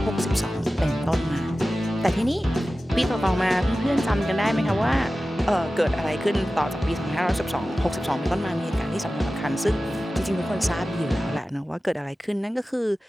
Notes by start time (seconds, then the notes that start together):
Already playing: G1 G2 G3
0.18 snare, open hi-hat, shaker
0.29 A1 A2 A3, kick, shaker
0.42 shaker
0.54 E1 E2, shaker
0.64 snare, open hi-hat, shaker
0.77 D2 D3 D4, kick, shaker
0.88 shaker
1.01 E1 E2
1.12 E1 E2 E3, kick, snare, open hi-hat, shaker
1.24 shaker
1.36 shaker
1.48 E1 E2, shaker
1.59 A1 A2 A3, snare, open hi-hat, shaker
1.71 shaker
1.83 shaker
2.08 A#1 A#2 A#3, kick, snare, open hi-hat, shaker
2.19 E1 E2, shaker
2.30 shaker
2.43 E1 E2 E3, kick, shaker
2.54 E1 E2, snare, open hi-hat, shaker
2.67 E1 E2, shaker
2.78 shaker
2.90 E2 E3 E4, kick
3.02 D2 D3 D4, kick, snare, open hi-hat, shaker
3.15 shaker
3.25 A1 A2 A3, kick, shaker
3.38 A#1 A#2 A#3, shaker
3.50 snare, open hi-hat, shaker
3.61 E1 E2 E3, kick, shaker
3.73 A1 A2 A3, shaker
3.84 E2 E3, shaker
3.88 E1
3.95 A2 A3, snare, open hi-hat, shaker
4.00 A1
4.08 D2 D3 D4, kick
4.19 E2 E3 E4, shaker
4.44 D3 D4, snare, shaker
4.48 D2
4.57 high tom, shaker
4.68 E1 E2 E3, mid tom, shaker
4.81 floor tom, shaker
4.91 E1 E3 G#3 B3, kick, crash
4.95 E4
5.15 B3 E4
5.19 G#3
5.38 E1 E3 G#3 B3, kick, snare, open hi-hat
5.42 E4
5.85 G#1 E3 G#3 B3, kick, open hi-hat
5.90 E4
6.09 B3 E4
6.13 G#3
6.33 B1 E3 G#3 B3 E4, kick, snare, open hi-hat
6.57 B1 B3 E4
6.62 G#3
6.82 E1 E3 G#3 B3, kick, open hi-hat
6.87 E4
7.07 G#3 B3 E4
7.29 E1 E3 G#3, kick, snare, open hi-hat
7.33 B3 E4
7.77 E1 E3 G#3 B3, kick, open hi-hat
7.82 E4
8.02 G#3 B3 E4
8.24 G#1 E3 G#3 B3, kick, snare, open hi-hat
8.29 E4
8.49 G#3 B3 E4
8.71 A1 A2 E3 A3 C#4, kick, open hi-hat
8.76 E4
8.97 C#4 E4
9.01 A3
9.19 A1 E3 A3 C#4 E4, kick, snare, open hi-hat
9.66 C#2 A2 E3 A3 C#4, kick, open hi-hat
9.71 E4
9.90 C#4 E4
9.95 A3
10.13 E2 E3 A3 C#4, kick, snare, open hi-hat
10.18 E4
10.38 E2 A3 C#4 E4
10.60 A2 E3 A3 C#4, kick
10.64 A1 E4, open hi-hat
10.83 C#4 E4
10.88 A3
11.09 A1 E3 A3 C#4, kick, snare, open hi-hat
11.14 E4